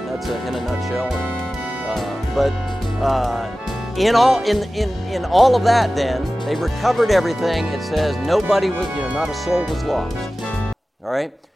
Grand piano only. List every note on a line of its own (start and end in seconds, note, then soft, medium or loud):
0.00 0.48 F#3 medium
0.00 0.47 C4 medium
0.00 0.47 E4 medium
0.00 0.48 A4 medium
0.68 0.93 F#3 medium
0.68 0.93 B3 medium
0.68 0.93 E4 medium
0.68 0.93 A4 medium
3.96 4.50 B3 medium
3.96 4.50 E4 medium
3.96 4.51 A4 medium
3.96 4.51 C#5 medium
5.67 6.22 C#4 medium
5.67 6.22 E4 medium
5.67 6.22 G4 medium
5.67 6.22 A#4 medium
7.38 7.93 F#3 medium
7.38 7.93 B3 medium
7.38 7.93 E4 medium
7.38 7.93 A4 medium
8.41 8.65 F#3 medium
8.41 8.65 B3 medium
8.41 8.65 E4 medium
8.41 8.65 G#4 medium
9.97 10.10 B3 medium
9.97 10.10 E4 medium
9.97 10.10 A4 medium
9.97 10.10 B4 medium